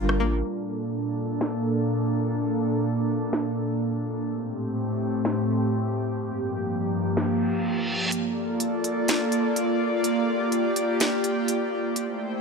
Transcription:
Already playing: G1 G3 A#3 D4 F4 G4 A#4
0.09 cross-stick
0.20 A1 A#3
0.44 A#2 A#3 D4 A4
1.41 snare
3.33 snare
4.28 A2 A3 C4 G4
5.25 snare
6.20 G2 F3 A#3
7.16 snare, reverse cymbal
8.12 A#3 F4 A4 D5, closed hi-hat
8.60 closed hi-hat
8.84 closed hi-hat
9.08 snare, closed hi-hat
9.32 closed hi-hat
9.56 closed hi-hat
10.04 G4, closed hi-hat
10.52 closed hi-hat
10.76 closed hi-hat
11.00 snare, closed hi-hat
11.24 closed hi-hat
11.48 closed hi-hat
11.96 A3 E4 C5 G5, closed hi-hat

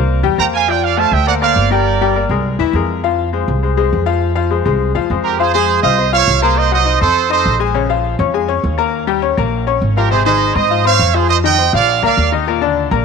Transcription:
Already playing: C2 A#3 A#4 C5
0.23 E2 G3 G4 G5
0.38 F2 A#3 A#4 C5 G5 A#5
0.54 F5 G#5
0.68 F3 F4 D5 F5 G5
0.84 D5 F5
0.97 A3 A4 C5 F5 A5
1.12 D2 E5 G5
1.27 A#3 A#4 C5 D5 F#5
1.41 A#3 A#4 C5 D5 F5
1.56 G1
1.71 G3 G4 A#4 D5 G5
2.01 G3 G4 G5
2.16 A#3 A#4 D5
2.29 C2 G#3 G#4 A#4
2.59 D#2 E3 E4 E5
2.73 F2 G#3 G#4 A#4
3.04 F3 F4 F5
3.33 G#3 G#4 C5
3.48 C2
3.63 G#3 G#4 C5
3.77 G#3 G#4 C5
3.93 F2
4.06 F3 F4 F5
4.35 F3 F4 F5
4.51 G#3 G#4 C5
4.65 C2 G#3 G#4 C5
4.95 D#2 F3 F4 F5
5.10 F2 G#3 G#4 C5
5.24 G4 A#4
5.39 F3 F4 G#4 C5 F5
5.53 G#3 G#4 C5 G#5
5.83 C2 F4 C5 D#5 F5 F6
5.98 C4 C5 C6
6.13 F4 C#5 F5 F6
6.28 C2
6.42 A#3 G#4 A#4 C5 A#5
6.58 C5 D#5
6.72 F#3 F#4 C5 D#5 F#5
6.85 D#4 D#5 D#6
7.00 F2 C4 A4 C5 C6
7.30 D#4 A4 C5 D#5 D#6
7.45 A#1
7.59 G#3 G#4 G#5
7.74 C#3 C#4 C#5
7.89 F3 F4 F5
8.19 F2 C#4 C#5 C#6
8.34 G#3 G#4 G#5
8.48 C#4 C#5 C#6
8.64 D#2
8.78 A#3 A#4 A#5
9.07 G3 G4 G5
9.22 C#4 C#5 C#6
9.37 A#1 A#3 A#4 A#5
9.67 C#4 C#5 C#6
9.82 G#1
9.96 F3 F4 G4 A#4 F5
10.11 C3 C4 G#4 C5
10.25 D#3 D#4 G#4 C5 D#5
10.55 G#2 C4 C5 D#5 C6
10.70 F3 F4 F5
10.85 C4 C5 C#5 F5 C6
10.99 F2
11.14 F3 F4 G#4 C5 F5
11.29 C5 D#5
11.44 D#3 D#4 D#5 G5
11.58 C4 C5 C6
11.73 A#1 F3 F4 D5 F5
12.03 D2 A#3 A#4 D5 F5 A#5
12.17 D#2
12.32 D#3 D#4 D#5
12.47 A#2 A#3 A#4
12.61 D3 D4 D5
12.91 A#1 A#3 A#4 A#5

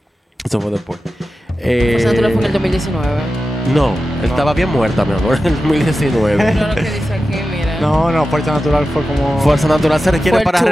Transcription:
0.59 snare
0.75 snare
0.90 snare
1.05 snare
1.20 snare
1.49 mid tom
1.64 mid tom
1.79 C#1 C#2 G#2 C#4 G#4 C#5, kick, ride
1.95 C#1 C#2 G#2
2.11 C#1 C#2 G#2, ride
2.26 C#1 C#2 G#2
2.41 C#1 C#2 G#2 C#3, snare, ride
2.72 G#1 G#2 D#3, kick, ride
2.88 C#1 C#2 G#2
3.03 C#1 C#2 G#2, kick, ride
3.18 B1 B2 F#3 B3 F#4
3.34 ride
3.65 snare, ride
3.79 F#1 F#2 C#3 C#4 G#4 C#5, kick
3.94 E1 E2 B2 E3, ride
4.26 kick, ride
4.41 C#1 C#2 G#2
4.56 D1 D2 A2 D3, kick, ride
4.87 E1 E2 B2 E3, snare, ride
5.18 C#1 C#2 G#2, kick, ride
5.33 C#1 C#2 G#2
5.48 D1 D2 A2 D3 D4 A4 E5, kick, ride
5.80 ride
6.09 C#1 C#2 G#2 C#4 G#4 C#5, snare, ride
6.40 C#1 C#2 G#2, ride
6.56 A1 A2 E3, kick
6.71 C#1 C#2 G#2, kick, ride
6.86 C#1 C#2 G#2
7.01 C#1 C#2 G#2, ride
7.17 C#1 C#2 G#2
7.32 C#1 C#2 G#2 C#3, snare, ride
7.63 G#1 G#2 D#3, kick, ride
7.79 C#1 C#2 G#2
7.94 C#1 C#2 G#2, kick, ride
8.08 B1 B2 F#3 B3 F#4 C#5
8.25 ride
8.55 snare, ride
8.70 F#1 F#2 C#3 C#4 G#4, kick
8.86 E1 E2 B2 E3, ride
9.17 kick, ride
9.32 C#1 C#2 G#2
9.47 D1 D2 A2 D3, kick, ride
9.78 E1 E2 B2 E3, snare, ride
10.08 C#1 C#2 G#2, kick, ride
10.25 C#1 C#2 G#2, snare

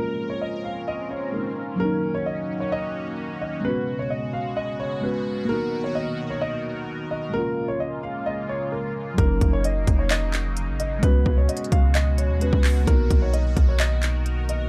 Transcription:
Already playing: G#3 A#3 C#4 F4 A#4, swell
0.00 F4
0.30 C#5
0.41 D#5
0.65 F5
0.88 D#5
1.11 C#5
1.32 G#3 A#3 C#4 A#4
1.36 D#4
1.76 F#3 A#3
1.80 D#3 A#3 C#4 F#4 A#4
1.84 D#4
2.15 C#5
2.26 D#5
2.60 C#5
2.72 D#5
3.41 D#5
3.60 G#3 B3
3.64 B2 C#3 G#3 C#4 F#4 B4
3.69 F#4
3.99 C#5
4.10 D#5
4.33 F5
4.57 D#5
4.80 C#5
5.01 G#3 B3 C#4 B4
5.05 F#4
5.45 A#3 B3
5.49 D#3 D#4 A#4
5.53 F#4
5.84 C#5
5.95 D#5
6.30 C#5
6.41 D#5
7.11 D#5
7.29 G#3 A#3
7.34 C#3 G#3 A#3 C#4 F4 A#4
7.38 F4
7.68 C#5
7.80 D#5
8.03 F5
8.26 D#5
8.49 C#5
8.72 A#4
9.14 F#3 A#3
9.18 F#1 C#3 F#3 A#3 C#4 D#4 A#4, kick, closed hi-hat
9.23 D#4
9.41 F#1, kick, closed hi-hat
9.53 C#5
9.64 D#5, closed hi-hat
9.87 F1, kick, closed hi-hat
9.99 C#5
10.10 D#5, clap, closed hi-hat
10.34 clap, closed hi-hat
10.57 closed hi-hat
10.68 G#1
10.80 D#5, closed hi-hat
10.98 G#3 B3
11.03 C#2 B2 G#3 C#4 F#4 B4, kick, closed hi-hat
11.07 F#4
11.26 C#2, kick
11.38 C#5
11.49 D#5, closed hi-hat
11.57 closed hi-hat
11.64 closed hi-hat
11.72 C#2 F5, kick, closed hi-hat
11.95 D#5, clap, closed hi-hat
12.18 C#5, closed hi-hat
12.30 D#2
12.39 G#3 B3 C#4 B4, closed hi-hat
12.44 F#4
12.53 C#2, kick
12.64 clap, open hi-hat
12.83 A#3 B3
12.87 B1 D#3 D#4 A#4, kick, closed hi-hat
12.92 F#4
13.10 B1, kick, closed hi-hat
13.22 C#5
13.33 D#5, closed hi-hat
13.57 B1, kick, closed hi-hat
13.69 C#5
13.80 D#5, clap, closed hi-hat
14.03 clap, closed hi-hat
14.26 closed hi-hat
14.49 D#5, closed hi-hat

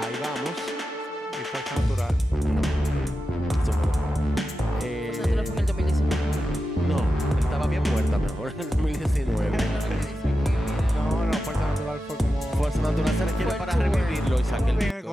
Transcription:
Already playing: A#2 A#3 D4 F4, riser
0.02 A4, kick, snare, closed hi-hat
0.14 snare
0.24 A4, snare, closed hi-hat, shaker
0.36 snare, closed hi-hat
0.46 A4, kick, snare, closed hi-hat
0.57 snare
0.68 A4, snare, closed hi-hat
0.79 snare
0.89 A4
1.11 A4
1.33 A4, snare
1.44 snare
1.55 A4, snare
1.66 snare
1.76 D2 D3 D4 F4 A4, kick, closed hi-hat, crash, sub drop
1.98 closed hi-hat, shaker
2.10 kick, closed hi-hat
2.20 closed hi-hat
2.31 D2
2.42 closed hi-hat
2.63 D2, snare, closed hi-hat
2.85 closed hi-hat, shaker
3.07 closed hi-hat
3.29 F2
3.50 D2, kick, closed hi-hat
3.72 closed hi-hat, shaker
3.84 kick, closed hi-hat
3.94 closed hi-hat
4.15 D2, closed hi-hat
4.37 snare, closed hi-hat
4.49 shaker
4.59 A1, closed hi-hat
4.81 closed hi-hat
5.14 shaker
5.24 D2 G4, kick, closed hi-hat
5.46 closed hi-hat, shaker
5.57 kick, closed hi-hat
5.68 closed hi-hat
5.79 D2
5.89 closed hi-hat
6.11 D2, snare, closed hi-hat
6.33 closed hi-hat, shaker
6.55 closed hi-hat
6.76 F2
6.98 D2, kick, closed hi-hat
7.20 closed hi-hat, shaker
7.31 kick, closed hi-hat
7.42 closed hi-hat
7.63 D2, closed hi-hat
7.85 D2, snare, closed hi-hat
7.97 shaker
8.07 closed hi-hat
8.29 closed hi-hat
8.62 shaker
8.72 A1 A3 A4 C#5 E5, kick, closed hi-hat
8.94 closed hi-hat, shaker
9.05 kick, closed hi-hat
9.15 closed hi-hat
9.27 A1
9.37 closed hi-hat
9.59 A1, snare, closed hi-hat
9.81 closed hi-hat, shaker
10.02 closed hi-hat
10.24 C#2
10.46 A1, kick, closed hi-hat
10.68 closed hi-hat, shaker
10.79 kick, closed hi-hat
10.89 closed hi-hat
11.11 A1, closed hi-hat
11.33 snare, closed hi-hat
11.44 shaker
11.55 G1, closed hi-hat
11.76 closed hi-hat
12.10 shaker
12.20 A1, kick, closed hi-hat
12.41 closed hi-hat, shaker
12.53 kick, closed hi-hat
12.63 closed hi-hat
12.75 A1
12.85 closed hi-hat
13.07 A1, snare, closed hi-hat
13.28 closed hi-hat, shaker
13.50 closed hi-hat
13.72 C#2
13.94 A1, kick, closed hi-hat
14.15 closed hi-hat, shaker
14.27 kick, closed hi-hat
14.37 closed hi-hat
14.59 A1, kick, closed hi-hat
14.81 G1, snare, closed hi-hat

